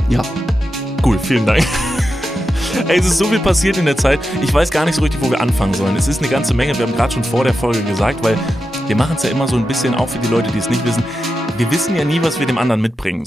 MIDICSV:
0, 0, Header, 1, 10, 480
1, 0, Start_track
1, 0, Tempo, 500000
1, 1907, Time_signature, 4, 2, 24, 8
1, 12176, End_track
2, 0, Start_track
2, 0, Title_t, "Ambient pad"
2, 0, Program_c, 0, 92
2, 0, Note_on_c, 0, 64, 80
2, 0, Note_on_c, 0, 68, 74
2, 0, Note_on_c, 0, 73, 73
2, 0, Note_on_c, 0, 80, 90
2, 1886, Note_off_c, 0, 80, 0
2, 1905, Note_on_c, 0, 78, 90
2, 3786, Note_off_c, 0, 64, 0
2, 3787, Note_off_c, 0, 68, 0
2, 3787, Note_off_c, 0, 73, 0
2, 3806, Note_off_c, 0, 78, 0
2, 3826, Note_on_c, 0, 66, 86
2, 3826, Note_on_c, 0, 70, 76
2, 3826, Note_on_c, 0, 75, 74
2, 3826, Note_on_c, 0, 82, 94
2, 7627, Note_off_c, 0, 75, 0
2, 7628, Note_off_c, 0, 66, 0
2, 7628, Note_off_c, 0, 70, 0
2, 7628, Note_off_c, 0, 82, 0
2, 7663, Note_on_c, 0, 68, 84
2, 7663, Note_on_c, 0, 73, 78
2, 7663, Note_on_c, 0, 76, 75
2, 7664, Note_on_c, 0, 85, 95
2, 9566, Note_off_c, 0, 85, 0
2, 9587, Note_on_c, 0, 87, 95
2, 11466, Note_off_c, 0, 68, 0
2, 11466, Note_off_c, 0, 73, 0
2, 11466, Note_off_c, 0, 76, 0
2, 11487, Note_off_c, 0, 87, 0
2, 11505, Note_on_c, 0, 85, 97
2, 11506, Note_on_c, 0, 70, 84
2, 11506, Note_on_c, 0, 73, 77
2, 11506, Note_on_c, 0, 78, 79
2, 12176, Note_off_c, 0, 70, 0
2, 12176, Note_off_c, 0, 73, 0
2, 12176, Note_off_c, 0, 78, 0
2, 12176, Note_off_c, 0, 85, 0
2, 12176, End_track
3, 0, Start_track
3, 0, Title_t, "Supersaw synth"
3, 0, Program_c, 1, 81
3, 0, Note_on_c, 1, 64, 106
3, 610, Note_off_c, 1, 64, 0
3, 706, Note_on_c, 1, 61, 100
3, 1331, Note_off_c, 1, 61, 0
3, 1426, Note_on_c, 1, 59, 97
3, 2051, Note_off_c, 1, 59, 0
3, 2146, Note_on_c, 1, 64, 103
3, 3731, Note_off_c, 1, 64, 0
3, 3825, Note_on_c, 1, 66, 107
3, 4450, Note_off_c, 1, 66, 0
3, 4546, Note_on_c, 1, 63, 97
3, 5171, Note_off_c, 1, 63, 0
3, 5266, Note_on_c, 1, 58, 97
3, 5891, Note_off_c, 1, 58, 0
3, 5984, Note_on_c, 1, 58, 105
3, 7570, Note_off_c, 1, 58, 0
3, 7666, Note_on_c, 1, 64, 106
3, 8291, Note_off_c, 1, 64, 0
3, 8386, Note_on_c, 1, 61, 99
3, 9011, Note_off_c, 1, 61, 0
3, 9106, Note_on_c, 1, 59, 103
3, 9731, Note_off_c, 1, 59, 0
3, 9826, Note_on_c, 1, 64, 106
3, 11411, Note_off_c, 1, 64, 0
3, 11505, Note_on_c, 1, 70, 106
3, 12131, Note_off_c, 1, 70, 0
3, 12176, End_track
4, 0, Start_track
4, 0, Title_t, "Synth pluck"
4, 0, Program_c, 2, 84
4, 225, Note_on_c, 2, 61, 98
4, 289, Note_off_c, 2, 61, 0
4, 345, Note_on_c, 2, 61, 101
4, 408, Note_off_c, 2, 61, 0
4, 584, Note_on_c, 2, 61, 96
4, 648, Note_off_c, 2, 61, 0
4, 703, Note_on_c, 2, 61, 98
4, 768, Note_off_c, 2, 61, 0
4, 943, Note_on_c, 2, 61, 102
4, 1008, Note_off_c, 2, 61, 0
4, 1064, Note_on_c, 2, 61, 102
4, 1128, Note_off_c, 2, 61, 0
4, 1304, Note_on_c, 2, 61, 94
4, 1368, Note_off_c, 2, 61, 0
4, 1423, Note_on_c, 2, 61, 95
4, 1488, Note_off_c, 2, 61, 0
4, 1664, Note_on_c, 2, 61, 97
4, 1728, Note_off_c, 2, 61, 0
4, 1785, Note_on_c, 2, 61, 96
4, 1848, Note_off_c, 2, 61, 0
4, 2024, Note_on_c, 2, 61, 96
4, 2088, Note_off_c, 2, 61, 0
4, 2144, Note_on_c, 2, 61, 99
4, 2208, Note_off_c, 2, 61, 0
4, 2383, Note_on_c, 2, 61, 99
4, 2448, Note_off_c, 2, 61, 0
4, 2504, Note_on_c, 2, 61, 97
4, 2568, Note_off_c, 2, 61, 0
4, 2744, Note_on_c, 2, 61, 103
4, 2808, Note_off_c, 2, 61, 0
4, 2864, Note_on_c, 2, 61, 101
4, 2928, Note_off_c, 2, 61, 0
4, 3104, Note_on_c, 2, 61, 103
4, 3168, Note_off_c, 2, 61, 0
4, 3226, Note_on_c, 2, 61, 96
4, 3289, Note_off_c, 2, 61, 0
4, 3465, Note_on_c, 2, 61, 98
4, 3528, Note_off_c, 2, 61, 0
4, 3585, Note_on_c, 2, 61, 99
4, 3649, Note_off_c, 2, 61, 0
4, 3825, Note_on_c, 2, 63, 100
4, 3889, Note_off_c, 2, 63, 0
4, 3945, Note_on_c, 2, 63, 99
4, 4008, Note_off_c, 2, 63, 0
4, 4186, Note_on_c, 2, 63, 98
4, 4249, Note_off_c, 2, 63, 0
4, 4305, Note_on_c, 2, 63, 106
4, 4369, Note_off_c, 2, 63, 0
4, 4545, Note_on_c, 2, 63, 102
4, 4609, Note_off_c, 2, 63, 0
4, 4666, Note_on_c, 2, 63, 105
4, 4729, Note_off_c, 2, 63, 0
4, 4907, Note_on_c, 2, 63, 101
4, 4969, Note_off_c, 2, 63, 0
4, 5026, Note_on_c, 2, 63, 95
4, 5089, Note_off_c, 2, 63, 0
4, 5266, Note_on_c, 2, 63, 98
4, 5329, Note_off_c, 2, 63, 0
4, 5387, Note_on_c, 2, 63, 101
4, 5449, Note_off_c, 2, 63, 0
4, 5626, Note_on_c, 2, 63, 98
4, 5689, Note_off_c, 2, 63, 0
4, 5745, Note_on_c, 2, 63, 99
4, 5809, Note_off_c, 2, 63, 0
4, 5985, Note_on_c, 2, 63, 99
4, 6049, Note_off_c, 2, 63, 0
4, 6106, Note_on_c, 2, 63, 102
4, 6169, Note_off_c, 2, 63, 0
4, 6345, Note_on_c, 2, 63, 99
4, 6408, Note_off_c, 2, 63, 0
4, 6464, Note_on_c, 2, 63, 102
4, 6529, Note_off_c, 2, 63, 0
4, 6704, Note_on_c, 2, 63, 99
4, 6768, Note_off_c, 2, 63, 0
4, 6825, Note_on_c, 2, 63, 101
4, 6888, Note_off_c, 2, 63, 0
4, 7064, Note_on_c, 2, 63, 101
4, 7128, Note_off_c, 2, 63, 0
4, 7184, Note_on_c, 2, 63, 99
4, 7248, Note_off_c, 2, 63, 0
4, 7423, Note_on_c, 2, 63, 99
4, 7488, Note_off_c, 2, 63, 0
4, 7545, Note_on_c, 2, 63, 101
4, 7608, Note_off_c, 2, 63, 0
4, 7663, Note_on_c, 2, 61, 101
4, 7728, Note_off_c, 2, 61, 0
4, 7904, Note_on_c, 2, 61, 95
4, 7968, Note_off_c, 2, 61, 0
4, 8025, Note_on_c, 2, 61, 102
4, 8088, Note_off_c, 2, 61, 0
4, 8265, Note_on_c, 2, 61, 100
4, 8328, Note_off_c, 2, 61, 0
4, 8384, Note_on_c, 2, 61, 106
4, 8448, Note_off_c, 2, 61, 0
4, 8624, Note_on_c, 2, 61, 102
4, 8688, Note_off_c, 2, 61, 0
4, 8746, Note_on_c, 2, 61, 101
4, 8809, Note_off_c, 2, 61, 0
4, 8985, Note_on_c, 2, 61, 100
4, 9048, Note_off_c, 2, 61, 0
4, 9104, Note_on_c, 2, 61, 100
4, 9168, Note_off_c, 2, 61, 0
4, 9344, Note_on_c, 2, 61, 103
4, 9408, Note_off_c, 2, 61, 0
4, 9465, Note_on_c, 2, 61, 102
4, 9528, Note_off_c, 2, 61, 0
4, 9705, Note_on_c, 2, 61, 97
4, 9768, Note_off_c, 2, 61, 0
4, 9824, Note_on_c, 2, 61, 100
4, 9888, Note_off_c, 2, 61, 0
4, 10064, Note_on_c, 2, 61, 106
4, 10128, Note_off_c, 2, 61, 0
4, 10186, Note_on_c, 2, 61, 97
4, 10249, Note_off_c, 2, 61, 0
4, 10425, Note_on_c, 2, 61, 107
4, 10488, Note_off_c, 2, 61, 0
4, 10545, Note_on_c, 2, 61, 101
4, 10609, Note_off_c, 2, 61, 0
4, 10785, Note_on_c, 2, 61, 102
4, 10849, Note_off_c, 2, 61, 0
4, 10906, Note_on_c, 2, 61, 100
4, 10969, Note_off_c, 2, 61, 0
4, 11146, Note_on_c, 2, 61, 103
4, 11209, Note_off_c, 2, 61, 0
4, 11265, Note_on_c, 2, 61, 100
4, 11329, Note_off_c, 2, 61, 0
4, 11505, Note_on_c, 2, 66, 101
4, 11569, Note_off_c, 2, 66, 0
4, 11626, Note_on_c, 2, 66, 101
4, 11689, Note_off_c, 2, 66, 0
4, 11866, Note_on_c, 2, 66, 103
4, 11929, Note_off_c, 2, 66, 0
4, 11985, Note_on_c, 2, 66, 104
4, 12049, Note_off_c, 2, 66, 0
4, 12176, End_track
5, 0, Start_track
5, 0, Title_t, "Analog polysynth"
5, 0, Program_c, 3, 90
5, 0, Note_on_c, 3, 52, 104
5, 611, Note_off_c, 3, 52, 0
5, 705, Note_on_c, 3, 49, 98
5, 1330, Note_off_c, 3, 49, 0
5, 1426, Note_on_c, 3, 47, 98
5, 2051, Note_off_c, 3, 47, 0
5, 2146, Note_on_c, 3, 52, 114
5, 3731, Note_off_c, 3, 52, 0
5, 3826, Note_on_c, 3, 54, 103
5, 4451, Note_off_c, 3, 54, 0
5, 4546, Note_on_c, 3, 51, 101
5, 5171, Note_off_c, 3, 51, 0
5, 5265, Note_on_c, 3, 46, 98
5, 5890, Note_off_c, 3, 46, 0
5, 5984, Note_on_c, 3, 46, 115
5, 7570, Note_off_c, 3, 46, 0
5, 7666, Note_on_c, 3, 52, 105
5, 8291, Note_off_c, 3, 52, 0
5, 8385, Note_on_c, 3, 49, 104
5, 9010, Note_off_c, 3, 49, 0
5, 9106, Note_on_c, 3, 47, 99
5, 9731, Note_off_c, 3, 47, 0
5, 9825, Note_on_c, 3, 52, 110
5, 11410, Note_off_c, 3, 52, 0
5, 11506, Note_on_c, 3, 58, 108
5, 12131, Note_off_c, 3, 58, 0
5, 12176, End_track
6, 0, Start_track
6, 0, Title_t, "Analog synth bass"
6, 0, Program_c, 4, 38
6, 0, Note_on_c, 4, 37, 86
6, 3802, Note_off_c, 4, 37, 0
6, 3826, Note_on_c, 4, 39, 88
6, 7642, Note_off_c, 4, 39, 0
6, 7666, Note_on_c, 4, 37, 86
6, 11482, Note_off_c, 4, 37, 0
6, 11506, Note_on_c, 4, 30, 89
6, 12176, Note_off_c, 4, 30, 0
6, 12176, End_track
7, 0, Start_track
7, 0, Title_t, "Riser"
7, 0, Program_c, 5, 103
7, 0, Note_on_c, 5, 60, 77
7, 12176, Note_off_c, 5, 60, 0
7, 12176, End_track
8, 0, Start_track
8, 0, Title_t, "Percussion blips"
8, 347, Note_on_c, 9, 64, 74
8, 443, Note_off_c, 9, 64, 0
8, 1185, Note_on_c, 9, 64, 75
8, 1281, Note_off_c, 9, 64, 0
8, 2266, Note_on_c, 9, 64, 75
8, 2362, Note_off_c, 9, 64, 0
8, 2625, Note_on_c, 9, 64, 77
8, 2721, Note_off_c, 9, 64, 0
8, 4186, Note_on_c, 9, 64, 74
8, 4282, Note_off_c, 9, 64, 0
8, 5026, Note_on_c, 9, 64, 73
8, 5122, Note_off_c, 9, 64, 0
8, 6107, Note_on_c, 9, 64, 76
8, 6203, Note_off_c, 9, 64, 0
8, 6466, Note_on_c, 9, 64, 77
8, 6562, Note_off_c, 9, 64, 0
8, 8027, Note_on_c, 9, 64, 78
8, 8123, Note_off_c, 9, 64, 0
8, 8866, Note_on_c, 9, 64, 80
8, 8962, Note_off_c, 9, 64, 0
8, 9947, Note_on_c, 9, 64, 82
8, 10043, Note_off_c, 9, 64, 0
8, 10305, Note_on_c, 9, 64, 85
8, 10401, Note_off_c, 9, 64, 0
8, 11867, Note_on_c, 9, 64, 82
8, 11963, Note_off_c, 9, 64, 0
8, 12176, End_track
9, 0, Start_track
9, 0, Title_t, "Shekere"
9, 100, Note_on_c, 9, 82, 32
9, 196, Note_off_c, 9, 82, 0
9, 230, Note_on_c, 9, 82, 86
9, 326, Note_off_c, 9, 82, 0
9, 341, Note_on_c, 9, 82, 35
9, 437, Note_off_c, 9, 82, 0
9, 466, Note_on_c, 9, 82, 49
9, 562, Note_off_c, 9, 82, 0
9, 587, Note_on_c, 9, 82, 34
9, 683, Note_off_c, 9, 82, 0
9, 704, Note_on_c, 9, 82, 80
9, 800, Note_off_c, 9, 82, 0
9, 826, Note_on_c, 9, 82, 35
9, 922, Note_off_c, 9, 82, 0
9, 943, Note_on_c, 9, 82, 47
9, 1039, Note_off_c, 9, 82, 0
9, 1069, Note_on_c, 9, 82, 30
9, 1165, Note_off_c, 9, 82, 0
9, 1190, Note_on_c, 9, 82, 86
9, 1286, Note_off_c, 9, 82, 0
9, 1314, Note_on_c, 9, 82, 38
9, 1410, Note_off_c, 9, 82, 0
9, 1430, Note_on_c, 9, 82, 45
9, 1526, Note_off_c, 9, 82, 0
9, 1669, Note_on_c, 9, 82, 84
9, 1765, Note_off_c, 9, 82, 0
9, 1788, Note_on_c, 9, 82, 34
9, 1884, Note_off_c, 9, 82, 0
9, 1910, Note_on_c, 9, 82, 47
9, 2006, Note_off_c, 9, 82, 0
9, 2024, Note_on_c, 9, 82, 37
9, 2120, Note_off_c, 9, 82, 0
9, 2140, Note_on_c, 9, 82, 98
9, 2236, Note_off_c, 9, 82, 0
9, 2268, Note_on_c, 9, 82, 37
9, 2364, Note_off_c, 9, 82, 0
9, 2384, Note_on_c, 9, 82, 50
9, 2480, Note_off_c, 9, 82, 0
9, 2507, Note_on_c, 9, 82, 38
9, 2603, Note_off_c, 9, 82, 0
9, 2626, Note_on_c, 9, 82, 92
9, 2722, Note_off_c, 9, 82, 0
9, 2753, Note_on_c, 9, 82, 38
9, 2849, Note_off_c, 9, 82, 0
9, 2868, Note_on_c, 9, 82, 53
9, 2964, Note_off_c, 9, 82, 0
9, 2986, Note_on_c, 9, 82, 35
9, 3082, Note_off_c, 9, 82, 0
9, 3109, Note_on_c, 9, 82, 85
9, 3205, Note_off_c, 9, 82, 0
9, 3226, Note_on_c, 9, 82, 37
9, 3322, Note_off_c, 9, 82, 0
9, 3350, Note_on_c, 9, 82, 55
9, 3446, Note_off_c, 9, 82, 0
9, 3586, Note_on_c, 9, 82, 96
9, 3682, Note_off_c, 9, 82, 0
9, 3708, Note_on_c, 9, 82, 42
9, 3804, Note_off_c, 9, 82, 0
9, 3822, Note_on_c, 9, 82, 48
9, 3918, Note_off_c, 9, 82, 0
9, 3950, Note_on_c, 9, 82, 37
9, 4046, Note_off_c, 9, 82, 0
9, 4064, Note_on_c, 9, 82, 91
9, 4160, Note_off_c, 9, 82, 0
9, 4189, Note_on_c, 9, 82, 38
9, 4285, Note_off_c, 9, 82, 0
9, 4305, Note_on_c, 9, 82, 48
9, 4401, Note_off_c, 9, 82, 0
9, 4426, Note_on_c, 9, 82, 35
9, 4522, Note_off_c, 9, 82, 0
9, 4549, Note_on_c, 9, 82, 89
9, 4645, Note_off_c, 9, 82, 0
9, 4666, Note_on_c, 9, 82, 40
9, 4762, Note_off_c, 9, 82, 0
9, 4791, Note_on_c, 9, 82, 49
9, 4887, Note_off_c, 9, 82, 0
9, 4910, Note_on_c, 9, 82, 37
9, 5006, Note_off_c, 9, 82, 0
9, 5024, Note_on_c, 9, 82, 100
9, 5120, Note_off_c, 9, 82, 0
9, 5145, Note_on_c, 9, 82, 41
9, 5241, Note_off_c, 9, 82, 0
9, 5266, Note_on_c, 9, 82, 51
9, 5362, Note_off_c, 9, 82, 0
9, 5501, Note_on_c, 9, 82, 90
9, 5597, Note_off_c, 9, 82, 0
9, 5626, Note_on_c, 9, 82, 38
9, 5722, Note_off_c, 9, 82, 0
9, 5745, Note_on_c, 9, 82, 53
9, 5841, Note_off_c, 9, 82, 0
9, 5877, Note_on_c, 9, 82, 32
9, 5973, Note_off_c, 9, 82, 0
9, 5990, Note_on_c, 9, 82, 85
9, 6086, Note_off_c, 9, 82, 0
9, 6111, Note_on_c, 9, 82, 35
9, 6207, Note_off_c, 9, 82, 0
9, 6230, Note_on_c, 9, 82, 48
9, 6326, Note_off_c, 9, 82, 0
9, 6352, Note_on_c, 9, 82, 35
9, 6448, Note_off_c, 9, 82, 0
9, 6466, Note_on_c, 9, 82, 89
9, 6562, Note_off_c, 9, 82, 0
9, 6592, Note_on_c, 9, 82, 38
9, 6688, Note_off_c, 9, 82, 0
9, 6706, Note_on_c, 9, 82, 50
9, 6802, Note_off_c, 9, 82, 0
9, 6827, Note_on_c, 9, 82, 38
9, 6923, Note_off_c, 9, 82, 0
9, 6948, Note_on_c, 9, 82, 90
9, 7044, Note_off_c, 9, 82, 0
9, 7067, Note_on_c, 9, 82, 36
9, 7163, Note_off_c, 9, 82, 0
9, 7185, Note_on_c, 9, 82, 53
9, 7281, Note_off_c, 9, 82, 0
9, 7421, Note_on_c, 9, 82, 90
9, 7517, Note_off_c, 9, 82, 0
9, 7547, Note_on_c, 9, 82, 42
9, 7643, Note_off_c, 9, 82, 0
9, 7662, Note_on_c, 9, 82, 53
9, 7758, Note_off_c, 9, 82, 0
9, 7781, Note_on_c, 9, 82, 33
9, 7877, Note_off_c, 9, 82, 0
9, 7908, Note_on_c, 9, 82, 96
9, 8004, Note_off_c, 9, 82, 0
9, 8026, Note_on_c, 9, 82, 40
9, 8122, Note_off_c, 9, 82, 0
9, 8148, Note_on_c, 9, 82, 45
9, 8244, Note_off_c, 9, 82, 0
9, 8267, Note_on_c, 9, 82, 35
9, 8363, Note_off_c, 9, 82, 0
9, 8384, Note_on_c, 9, 82, 84
9, 8480, Note_off_c, 9, 82, 0
9, 8511, Note_on_c, 9, 82, 37
9, 8607, Note_off_c, 9, 82, 0
9, 8626, Note_on_c, 9, 82, 51
9, 8722, Note_off_c, 9, 82, 0
9, 8748, Note_on_c, 9, 82, 31
9, 8844, Note_off_c, 9, 82, 0
9, 8866, Note_on_c, 9, 82, 99
9, 8962, Note_off_c, 9, 82, 0
9, 8979, Note_on_c, 9, 82, 35
9, 9075, Note_off_c, 9, 82, 0
9, 9108, Note_on_c, 9, 82, 50
9, 9204, Note_off_c, 9, 82, 0
9, 9345, Note_on_c, 9, 82, 91
9, 9441, Note_off_c, 9, 82, 0
9, 9461, Note_on_c, 9, 82, 37
9, 9557, Note_off_c, 9, 82, 0
9, 9584, Note_on_c, 9, 82, 52
9, 9680, Note_off_c, 9, 82, 0
9, 9705, Note_on_c, 9, 82, 35
9, 9801, Note_off_c, 9, 82, 0
9, 9828, Note_on_c, 9, 82, 81
9, 9924, Note_off_c, 9, 82, 0
9, 9938, Note_on_c, 9, 82, 38
9, 10034, Note_off_c, 9, 82, 0
9, 10067, Note_on_c, 9, 82, 53
9, 10163, Note_off_c, 9, 82, 0
9, 10190, Note_on_c, 9, 82, 34
9, 10286, Note_off_c, 9, 82, 0
9, 10306, Note_on_c, 9, 82, 84
9, 10402, Note_off_c, 9, 82, 0
9, 10424, Note_on_c, 9, 82, 38
9, 10520, Note_off_c, 9, 82, 0
9, 10544, Note_on_c, 9, 82, 51
9, 10640, Note_off_c, 9, 82, 0
9, 10664, Note_on_c, 9, 82, 33
9, 10760, Note_off_c, 9, 82, 0
9, 10787, Note_on_c, 9, 82, 93
9, 10883, Note_off_c, 9, 82, 0
9, 10912, Note_on_c, 9, 82, 34
9, 11008, Note_off_c, 9, 82, 0
9, 11032, Note_on_c, 9, 82, 47
9, 11128, Note_off_c, 9, 82, 0
9, 11261, Note_on_c, 9, 82, 89
9, 11357, Note_off_c, 9, 82, 0
9, 11398, Note_on_c, 9, 82, 39
9, 11494, Note_off_c, 9, 82, 0
9, 11512, Note_on_c, 9, 82, 52
9, 11608, Note_off_c, 9, 82, 0
9, 11630, Note_on_c, 9, 82, 31
9, 11726, Note_off_c, 9, 82, 0
9, 11748, Note_on_c, 9, 82, 92
9, 11844, Note_off_c, 9, 82, 0
9, 11858, Note_on_c, 9, 82, 38
9, 11954, Note_off_c, 9, 82, 0
9, 11983, Note_on_c, 9, 82, 52
9, 12079, Note_off_c, 9, 82, 0
9, 12110, Note_on_c, 9, 82, 33
9, 12176, Note_off_c, 9, 82, 0
9, 12176, End_track
10, 0, Start_track
10, 0, Title_t, "Drums"
10, 226, Note_on_c, 9, 46, 99
10, 322, Note_off_c, 9, 46, 0
10, 466, Note_on_c, 9, 36, 116
10, 466, Note_on_c, 9, 37, 47
10, 562, Note_off_c, 9, 36, 0
10, 562, Note_off_c, 9, 37, 0
10, 705, Note_on_c, 9, 46, 94
10, 801, Note_off_c, 9, 46, 0
10, 946, Note_on_c, 9, 36, 114
10, 1042, Note_off_c, 9, 36, 0
10, 1185, Note_on_c, 9, 46, 98
10, 1281, Note_off_c, 9, 46, 0
10, 1306, Note_on_c, 9, 37, 47
10, 1402, Note_off_c, 9, 37, 0
10, 1426, Note_on_c, 9, 36, 109
10, 1522, Note_off_c, 9, 36, 0
10, 1665, Note_on_c, 9, 46, 101
10, 1761, Note_off_c, 9, 46, 0
10, 1906, Note_on_c, 9, 36, 117
10, 2002, Note_off_c, 9, 36, 0
10, 2146, Note_on_c, 9, 37, 49
10, 2146, Note_on_c, 9, 46, 104
10, 2242, Note_off_c, 9, 37, 0
10, 2242, Note_off_c, 9, 46, 0
10, 2386, Note_on_c, 9, 36, 123
10, 2482, Note_off_c, 9, 36, 0
10, 2625, Note_on_c, 9, 46, 104
10, 2721, Note_off_c, 9, 46, 0
10, 2866, Note_on_c, 9, 36, 116
10, 2962, Note_off_c, 9, 36, 0
10, 2987, Note_on_c, 9, 37, 47
10, 3083, Note_off_c, 9, 37, 0
10, 3105, Note_on_c, 9, 46, 105
10, 3201, Note_off_c, 9, 46, 0
10, 3346, Note_on_c, 9, 36, 111
10, 3442, Note_off_c, 9, 36, 0
10, 3585, Note_on_c, 9, 46, 107
10, 3681, Note_off_c, 9, 46, 0
10, 3825, Note_on_c, 9, 37, 50
10, 3826, Note_on_c, 9, 36, 116
10, 3921, Note_off_c, 9, 37, 0
10, 3922, Note_off_c, 9, 36, 0
10, 4065, Note_on_c, 9, 46, 105
10, 4161, Note_off_c, 9, 46, 0
10, 4306, Note_on_c, 9, 36, 123
10, 4402, Note_off_c, 9, 36, 0
10, 4545, Note_on_c, 9, 46, 108
10, 4641, Note_off_c, 9, 46, 0
10, 4666, Note_on_c, 9, 37, 51
10, 4762, Note_off_c, 9, 37, 0
10, 4786, Note_on_c, 9, 36, 120
10, 4882, Note_off_c, 9, 36, 0
10, 5026, Note_on_c, 9, 46, 107
10, 5122, Note_off_c, 9, 46, 0
10, 5266, Note_on_c, 9, 36, 114
10, 5362, Note_off_c, 9, 36, 0
10, 5505, Note_on_c, 9, 37, 49
10, 5505, Note_on_c, 9, 46, 107
10, 5601, Note_off_c, 9, 37, 0
10, 5601, Note_off_c, 9, 46, 0
10, 5746, Note_on_c, 9, 36, 117
10, 5842, Note_off_c, 9, 36, 0
10, 5986, Note_on_c, 9, 46, 100
10, 6082, Note_off_c, 9, 46, 0
10, 6226, Note_on_c, 9, 36, 123
10, 6322, Note_off_c, 9, 36, 0
10, 6347, Note_on_c, 9, 37, 53
10, 6443, Note_off_c, 9, 37, 0
10, 6466, Note_on_c, 9, 46, 102
10, 6562, Note_off_c, 9, 46, 0
10, 6706, Note_on_c, 9, 36, 116
10, 6802, Note_off_c, 9, 36, 0
10, 6946, Note_on_c, 9, 46, 107
10, 7042, Note_off_c, 9, 46, 0
10, 7186, Note_on_c, 9, 36, 116
10, 7187, Note_on_c, 9, 37, 53
10, 7282, Note_off_c, 9, 36, 0
10, 7283, Note_off_c, 9, 37, 0
10, 7426, Note_on_c, 9, 46, 109
10, 7522, Note_off_c, 9, 46, 0
10, 7666, Note_on_c, 9, 36, 100
10, 7762, Note_off_c, 9, 36, 0
10, 7906, Note_on_c, 9, 46, 103
10, 8002, Note_off_c, 9, 46, 0
10, 8146, Note_on_c, 9, 36, 106
10, 8242, Note_off_c, 9, 36, 0
10, 8385, Note_on_c, 9, 46, 101
10, 8481, Note_off_c, 9, 46, 0
10, 8626, Note_on_c, 9, 36, 103
10, 8722, Note_off_c, 9, 36, 0
10, 8866, Note_on_c, 9, 46, 103
10, 8962, Note_off_c, 9, 46, 0
10, 9106, Note_on_c, 9, 36, 100
10, 9202, Note_off_c, 9, 36, 0
10, 9346, Note_on_c, 9, 46, 104
10, 9442, Note_off_c, 9, 46, 0
10, 9586, Note_on_c, 9, 36, 98
10, 9682, Note_off_c, 9, 36, 0
10, 9826, Note_on_c, 9, 46, 99
10, 9922, Note_off_c, 9, 46, 0
10, 10066, Note_on_c, 9, 36, 106
10, 10162, Note_off_c, 9, 36, 0
10, 10305, Note_on_c, 9, 46, 101
10, 10401, Note_off_c, 9, 46, 0
10, 10546, Note_on_c, 9, 36, 104
10, 10642, Note_off_c, 9, 36, 0
10, 10786, Note_on_c, 9, 46, 102
10, 10882, Note_off_c, 9, 46, 0
10, 11026, Note_on_c, 9, 36, 99
10, 11122, Note_off_c, 9, 36, 0
10, 11266, Note_on_c, 9, 46, 101
10, 11362, Note_off_c, 9, 46, 0
10, 11506, Note_on_c, 9, 36, 105
10, 11602, Note_off_c, 9, 36, 0
10, 11745, Note_on_c, 9, 46, 101
10, 11746, Note_on_c, 9, 36, 105
10, 11841, Note_off_c, 9, 46, 0
10, 11842, Note_off_c, 9, 36, 0
10, 11986, Note_on_c, 9, 36, 107
10, 12082, Note_off_c, 9, 36, 0
10, 12176, End_track
0, 0, End_of_file